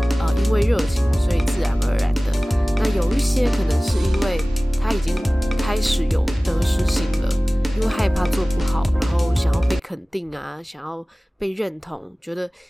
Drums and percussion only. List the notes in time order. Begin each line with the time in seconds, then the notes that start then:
0.03 cross-stick
0.11 snare, closed hi-hat
0.28 closed hi-hat
0.37 snare
0.45 closed hi-hat
0.62 kick, closed hi-hat
0.79 snare, closed hi-hat
0.88 kick
0.96 open hi-hat
1.13 kick, closed hi-hat
1.31 kick, closed hi-hat
1.40 cross-stick
1.48 snare, closed hi-hat
1.65 cross-stick, closed hi-hat
1.82 closed hi-hat
1.99 closed hi-hat
2.16 snare, closed hi-hat
2.34 open hi-hat
2.43 cross-stick
2.51 kick, closed hi-hat
2.68 closed hi-hat
2.77 cross-stick
2.85 snare, closed hi-hat
3.02 closed hi-hat
3.11 snare
3.19 closed hi-hat
3.36 closed hi-hat
3.46 snare
3.53 snare, closed hi-hat
3.71 open hi-hat
3.88 kick, closed hi-hat, crash
4.05 kick, closed hi-hat
4.14 cross-stick
4.22 snare, closed hi-hat
4.39 cross-stick, closed hi-hat
4.56 closed hi-hat
4.73 closed hi-hat
4.91 snare, closed hi-hat
5.08 open hi-hat
5.17 cross-stick
5.25 kick, closed hi-hat
5.42 closed hi-hat
5.51 cross-stick
5.59 snare, closed hi-hat
5.76 closed hi-hat
5.86 snare
5.94 closed hi-hat
6.11 kick, closed hi-hat
6.28 snare, closed hi-hat
6.37 kick
6.45 open hi-hat
6.62 kick, closed hi-hat
6.79 kick, closed hi-hat
6.88 cross-stick
6.96 snare, closed hi-hat
7.14 cross-stick, closed hi-hat
7.31 closed hi-hat
7.48 closed hi-hat
7.65 snare, closed hi-hat
7.82 open hi-hat
7.91 cross-stick
7.99 kick, closed hi-hat
8.16 closed hi-hat
8.25 cross-stick
8.33 snare, closed hi-hat
8.51 closed hi-hat
8.60 snare
8.68 closed hi-hat
8.85 kick, closed hi-hat
9.02 snare, closed hi-hat
9.11 kick
9.19 open hi-hat
9.36 kick, closed hi-hat
9.53 kick, closed hi-hat
9.63 cross-stick
9.71 snare, closed hi-hat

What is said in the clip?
呃因为热情所以自然而然的，那有一些可能是因为他已经开始有得失心了，因为害怕做不好，然后想要被肯定啊，想要被认同，觉得